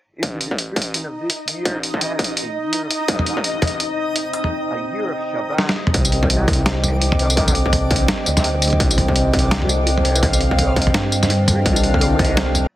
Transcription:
0.23 D#4 D#5, kick, closed hi-hat
0.41 closed hi-hat
0.51 kick
0.58 closed hi-hat
0.76 kick, closed hi-hat
0.82 closed hi-hat
0.94 closed hi-hat
1.30 closed hi-hat
1.48 closed hi-hat
1.65 kick, closed hi-hat
1.83 closed hi-hat
1.94 kick
2.01 closed hi-hat
2.19 kick, closed hi-hat
2.24 closed hi-hat
2.37 closed hi-hat
2.73 closed hi-hat
2.91 closed hi-hat
3.08 C4, kick, closed hi-hat
3.19 mid tom
3.26 closed hi-hat
3.35 C5 D#5, kick
3.44 closed hi-hat
3.62 kick, closed hi-hat, mid tom
3.67 closed hi-hat
3.80 G5, closed hi-hat
4.16 closed hi-hat
4.33 closed hi-hat
4.44 mid tom
5.58 snare
5.69 snare
5.87 mid tom
5.94 C2 D3 D6, kick, closed hi-hat
6.05 tambourine
6.12 closed hi-hat
6.23 kick, mid tom
6.30 closed hi-hat
6.48 C2, kick, closed hi-hat, mid tom
6.53 closed hi-hat
6.66 snare, closed hi-hat
6.84 mid tom, tambourine
7.02 C2, closed hi-hat
7.12 mid tom
7.19 closed hi-hat
7.30 tambourine
7.37 kick, closed hi-hat
7.48 mid tom, tambourine
7.55 closed hi-hat
7.66 kick
7.73 closed hi-hat, mid tom
7.91 kick, closed hi-hat
7.96 closed hi-hat
8.08 snare, closed hi-hat, mid tom
8.26 D2, tambourine
8.37 snare, mid tom, tambourine
8.44 closed hi-hat
8.62 closed hi-hat, tambourine
8.65 closed hi-hat
8.68 closed hi-hat
8.70 closed hi-hat, mid tom
8.80 C2 F5, kick, closed hi-hat
8.91 tambourine
8.98 closed hi-hat, mid tom
9.08 kick
9.16 closed hi-hat
9.33 C2, kick, closed hi-hat, mid tom
9.39 closed hi-hat
9.51 snare, closed hi-hat
9.62 mid tom
9.69 tambourine
9.87 C2, closed hi-hat
9.98 mid tom
10.05 closed hi-hat
10.15 tambourine
10.23 kick, closed hi-hat, mid tom
10.33 tambourine
10.41 closed hi-hat
10.51 kick
10.59 closed hi-hat, mid tom
10.76 kick, closed hi-hat
10.82 closed hi-hat
10.87 mid tom
10.94 G2, snare, closed hi-hat
11.12 tambourine
11.23 snare, mid tom, tambourine
11.30 closed hi-hat
11.48 closed hi-hat, mid tom, tambourine
11.65 C2 D6, kick, closed hi-hat
11.76 tambourine
11.83 closed hi-hat
11.94 kick, mid tom
12.01 closed hi-hat
12.19 C2, kick, closed hi-hat, mid tom
12.25 closed hi-hat
12.37 snare, closed hi-hat
12.55 mid tom, tambourine

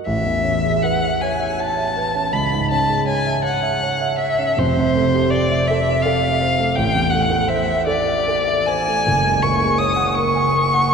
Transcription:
0.06 A1 E5
0.25 E2
0.43 C#4
0.64 G#4
0.83 B4 F#5
1.03 E5
1.21 C#5 G#5
1.40 E5
1.59 C#5 A5
1.77 E5
1.96 B4
2.15 C#4
2.32 C#2 B5
2.52 G#2
2.71 C#4 A5
2.90 G#4
3.07 C#5 G#5
3.27 E5
3.43 C#5 F#5
3.63 E5
3.83 C#5
4.02 E5
4.18 C#5 E5
4.38 C#4
4.57 F1 F2 C5
4.77 C3
4.95 A3
5.15 G4
5.30 C5 D5
5.51 E5
5.68 A4 E5
5.89 E5
6.02 A4 F5
6.23 E5
6.41 C5
6.59 A3
6.75 A1 G5
6.95 E2
7.10 A3 F#5
7.30 A4
7.48 C5 E5
7.66 E5
7.87 A4 D5
8.07 E5
8.28 A4
8.48 E5
8.66 C5 G#5
8.88 A3
9.07 F#1
9.25 C#2
9.43 A#3 C#6
9.60 G#4
9.78 C#5 D#6
9.96 F#5
10.15 A#4 C#6
10.35 G#5
10.53 A#4
10.74 F#5

